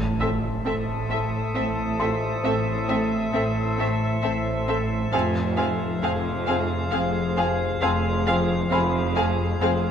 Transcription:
Already playing: double bass section A1, cello section A2, timpani A2, synth texture A4 C5 E5, violin section A5, impact
0.21 marimba A3, viola section C4, violin section A4 E5, felt piano E6
0.65 double bass section A1, cello section A2, marimba A2, viola section C4, violin section A4 E5 D#6
1.09 marimba A2, viola section C4, violin section A4 E5
1.55 double bass section A1, cello section A2, marimba A3, viola section C4, violin section A4 E5
2.00 marimba A2, viola section C4, violin section A4 E5, felt piano C6
2.44 double bass section A1, cello section A2, marimba A2, viola section C4, violin section A4 E5
2.89 marimba A3, viola section C4, violin section A4 E5
3.33 double bass section A1, cello section A2, marimba A2, viola section C4, violin section A4 E5
3.66 violin section E6
3.79 marimba A2, viola section C4, violin section A4 E5
4.22 double bass section A1, cello section A2, marimba A3, viola section C4, violin section A4 E5
4.68 marimba A2, viola section C4, violin section A4 E5
5.12 double bass section F1, cello section F2, marimba F2, viola section C4, synth texture G#4 C5 F5, violin section G#4 F5
5.57 marimba F3, viola section C4, violin section G#4 F5
6.02 double bass section F1, cello section F2, marimba F2, viola section C4, violin section G#4 F5
6.47 marimba F2, viola section C4, violin section G#4 F5
6.91 double bass section F1, cello section F2, marimba F3, viola section C4, violin section G#4 F5
7.37 marimba F2, viola section C4, violin section G#4 F5
7.81 double bass section F1, cello section F2, marimba F2, viola section C4, violin section G#4 F5
8.26 marimba F3, viola section C4, violin section G#4 F5
8.71 double bass section F1, cello section F2, marimba F2, viola section C4, violin section G#4 F5, felt piano B5
9.16 marimba F2, viola section C4, violin section G#4 F5
9.61 double bass section F1, cello section F2, marimba F3, viola section C4, violin section G#4 F5

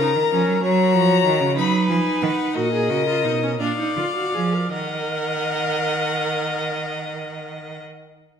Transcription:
Already playing: cello C#3, violin A#4 A#5
0.02 viola D#4
0.16 cello D#3
0.32 cello F3, viola C#4
0.47 cello F#3
0.62 cello F#3, viola F#4, violin C#5 A#5
0.94 cello F3
1.25 cello D#3
1.41 cello C#3
1.57 cello F#3, viola D#4, violin B4 B5
1.89 cello F3, violin G#5
2.22 cello D#3, violin F#5
2.54 cello A#2, viola F#4, violin A#4 D#5
2.73 viola G#4
2.90 cello C#3, viola F#4
3.07 viola F4
3.24 cello B2, viola D#4
3.43 viola C#4
3.60 cello A#2, viola D4, violin D5 F5
3.79 viola D#4
3.96 cello D3, viola F4
4.15 viola F#4
4.34 cello F3, viola G#4
4.53 viola A#4
4.71 cello D#3, viola A#4, violin D#5 F#5

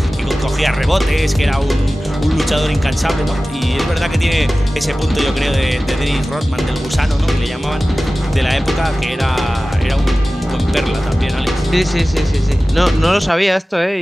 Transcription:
Already playing: wobble bass G1, analog synth pad D3 G3 G4
0.04 snare, tambourine
0.13 kick, closed hi-hat, tambourine
0.22 snare
0.31 snare, closed hi-hat
0.39 closed hi-hat
0.48 closed hi-hat, open hi-hat, tambourine
0.57 closed hi-hat
0.65 wobble bass G1, closed hi-hat
0.74 closed hi-hat, tambourine
0.83 detuned saw bass G1, kick, closed hi-hat, tambourine
1.00 snare, closed hi-hat
1.09 kick, snare, tambourine
1.18 closed hi-hat, open hi-hat, tambourine
1.35 detuned saw bass G1, analog synth pad A#3, kick, closed hi-hat
1.44 snare, closed hi-hat
1.53 kick, closed hi-hat, tambourine
1.61 snare
1.70 snare, closed hi-hat
1.79 closed hi-hat
1.88 closed hi-hat, open hi-hat, tambourine
2.05 wobble bass G1, closed hi-hat
2.14 closed hi-hat, tambourine
2.22 kick, closed hi-hat, tambourine
2.31 snare
2.40 snare, closed hi-hat
2.49 snare, tambourine
2.57 closed hi-hat, open hi-hat, tambourine
2.66 snare
2.75 kick, closed hi-hat
2.83 snare
2.92 kick, closed hi-hat, tambourine
3.01 snare
3.10 snare, closed hi-hat
3.18 closed hi-hat
3.27 closed hi-hat, open hi-hat, tambourine
3.36 closed hi-hat
3.44 closed hi-hat
3.53 tambourine
3.62 wobble bass F1, kick, snare, closed hi-hat, tambourine
3.71 snare
3.79 snare, closed hi-hat
3.88 kick, snare, tambourine
3.97 closed hi-hat, open hi-hat, tambourine
4.14 detuned saw bass G1, kick, closed hi-hat
4.23 snare, closed hi-hat
4.32 kick, closed hi-hat, tambourine
4.40 snare
4.49 snare, closed hi-hat
4.58 closed hi-hat
4.67 closed hi-hat, open hi-hat, tambourine
4.84 wobble bass G1, closed hi-hat
4.93 closed hi-hat, tambourine
5.02 kick, closed hi-hat, tambourine
5.10 snare
5.19 snare, closed hi-hat
5.28 snare, tambourine
5.36 closed hi-hat, open hi-hat, tambourine
5.45 snare
5.54 kick, closed hi-hat
5.63 snare, closed hi-hat, tambourine
5.71 kick, closed hi-hat, tambourine
5.80 snare
5.89 snare, closed hi-hat
5.97 closed hi-hat, tambourine
6.06 closed hi-hat, open hi-hat, tambourine
6.15 snare, closed hi-hat
6.24 closed hi-hat
6.32 closed hi-hat, tambourine
6.41 kick, closed hi-hat, tambourine
6.58 wobble bass G1, snare, closed hi-hat
6.67 snare, tambourine
6.76 snare, closed hi-hat, open hi-hat, tambourine
6.85 snare, closed hi-hat
6.93 detuned saw bass G1, analog synth pad F3 G4, kick, closed hi-hat, crash
7.02 snare, closed hi-hat
7.11 kick, closed hi-hat, tambourine
7.20 snare
7.28 snare, closed hi-hat
7.37 closed hi-hat
7.46 closed hi-hat, open hi-hat, tambourine
7.63 wobble bass G1, closed hi-hat
7.72 closed hi-hat, tambourine
7.81 kick, closed hi-hat, tambourine
7.89 snare
7.98 snare, closed hi-hat
8.07 snare, tambourine
8.16 closed hi-hat, open hi-hat, tambourine
8.24 snare
8.33 kick, closed hi-hat
8.42 snare
8.50 kick, closed hi-hat, tambourine
8.59 snare
8.68 snare, closed hi-hat
8.77 closed hi-hat
8.85 closed hi-hat, open hi-hat, tambourine
8.94 closed hi-hat
9.03 closed hi-hat
9.11 tambourine
9.20 wobble bass F1, kick, snare, closed hi-hat, tambourine
9.29 snare
9.38 snare, closed hi-hat
9.46 kick, snare, tambourine
9.55 closed hi-hat, open hi-hat, tambourine
9.72 detuned saw bass G1, kick, closed hi-hat
9.81 snare, closed hi-hat
9.90 kick, closed hi-hat, tambourine
9.99 snare
10.07 snare, closed hi-hat
10.16 closed hi-hat
10.25 closed hi-hat, open hi-hat, tambourine
10.42 wobble bass G1, closed hi-hat
10.51 closed hi-hat, tambourine
10.60 kick, closed hi-hat, tambourine
10.68 snare
10.77 snare, closed hi-hat
10.86 snare, tambourine
10.94 closed hi-hat, open hi-hat, tambourine
11.03 snare
11.12 kick, closed hi-hat
11.21 snare, tambourine
11.29 kick, closed hi-hat, tambourine
11.38 snare
11.47 snare, closed hi-hat
11.56 closed hi-hat
11.64 closed hi-hat, open hi-hat, tambourine
11.73 closed hi-hat
11.82 wobble bass G1, closed hi-hat
11.90 closed hi-hat, tambourine
11.99 detuned saw bass G1, kick, closed hi-hat, tambourine
12.17 snare, closed hi-hat
12.25 kick, snare, tambourine
12.34 closed hi-hat, open hi-hat, tambourine
12.52 detuned saw bass G1, analog synth pad A#3, kick, closed hi-hat
12.60 snare, closed hi-hat
12.69 kick, closed hi-hat, tambourine
12.78 snare
12.86 snare, closed hi-hat
12.95 closed hi-hat
13.04 closed hi-hat, open hi-hat, tambourine
13.21 wobble bass G1, closed hi-hat

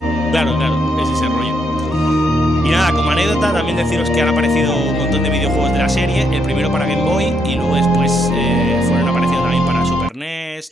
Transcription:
Already playing: felt piano D#2 D#3 C4, double bass section D#2, cello section D#2, harp D#3 G3 G4 C5, french horn section A#3, viola section C4 D#4, violin section C5 D5, flute A#5
0.13 viola section D#4 G4, felt piano C5, violin section D#5
0.31 viola section C4 D#4, violin section C5
0.50 felt piano D#2, french horn section C4, viola section D#4 G4, violin section D#5, flute C6
0.67 viola section C4 D#4, violin section C5
0.85 felt piano D#3, viola section D#4 G4, violin section D#5
1.04 viola section C4 D#4, violin section C5
1.21 felt piano C4, viola section D#4 G4, violin section D#5
1.38 viola section C4 D#4, violin section C5
1.56 viola section D#4 G4, felt piano C5, violin section D#5
1.73 harp D#3, viola section C4 D#4, violin section C5
1.77 harp A#3
1.81 harp F4
1.86 harp A#4
1.91 felt piano D#2, viola section D#3 F4, french horn section D#4, violin section D#5 A#5, flute D#6
2.09 viola section F3 D#4, violin section A#4
2.26 felt piano A#2, viola section D#3 F4, violin section D#5
2.44 viola section F3 D#4, violin section A#4
2.61 viola section D#3 F4, french horn section D4, felt piano F4, violin section D#5 F5, flute D6
2.79 viola section F3 D#4, violin section A#4
2.97 viola section D#3 F4, felt piano A#4, violin section D#5
3.14 viola section F3 D#4, violin section A#4
3.32 felt piano D#2, viola section D#3 F4, french horn section C4, violin section D#5, flute C6
3.50 viola section F3 D#4, french horn section G#3, violin section A#4 C5, flute G#5
3.69 felt piano A#2, viola section D#3 F4, french horn section A#3, violin section D5 D#5, flute A#5
3.85 viola section F3 D#4, violin section A#4
4.04 viola section D#3 F4, felt piano F4, violin section D#5
4.22 viola section F3 D#4, violin section A#4
4.39 viola section D#3 F4, felt piano A#4, violin section D#5
4.57 harp C3, viola section F3 D#4, violin section A#4
4.62 harp D#4
4.71 felt piano C2, french horn section D#3, harp C5, flute D#5
4.75 double bass section C2, cello section C2, viola section G3 D#4, violin section G4 C5
5.09 felt piano G2, violin section A#4
5.44 french horn section F3, viola section F3 D4, felt piano D#4, violin section G#4 C5, flute F5
5.80 viola section D#3, felt piano C5
6.14 felt piano C2, viola section D#3, french horn section G3, violin section C5, flute G5
6.51 felt piano G2, viola section F3
6.86 cello section D#2, double bass section D#2, viola section G3 C4, felt piano D#4, violin section C5
7.22 viola section A#3, felt piano C5
7.40 harp F3
7.45 harp C4
7.49 harp G#4
7.54 felt piano F2, french horn section G#3, harp C5, flute G#5
7.58 double bass section F1, cello section F2, viola section G#3 C4, violin section G#4 C5
7.95 felt piano C3, viola section C4
8.30 viola section G#3 D4, french horn section A#3, felt piano F4, violin section D5, flute A#5
8.67 viola section D#4, felt piano C5
9.02 felt piano F2, viola section F3 D4, french horn section C4, violin section F5, flute C6
9.38 felt piano C3
9.74 viola section G#3 C4, felt piano F4, violin section F4

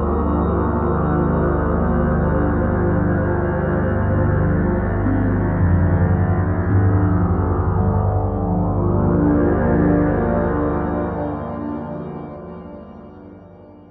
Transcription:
Already playing: synth drone G1 D2, analog synth pad G2 F3 A#3 D4
5.06 kettle gongs C4
5.60 kettle gongs F2
6.70 kettle gongs G2 D4
7.79 synth drone G1 D2, analog synth pad G2, kettle gongs G3
7.97 analog synth pad F3
8.13 analog synth pad A#3
8.28 analog synth pad D4

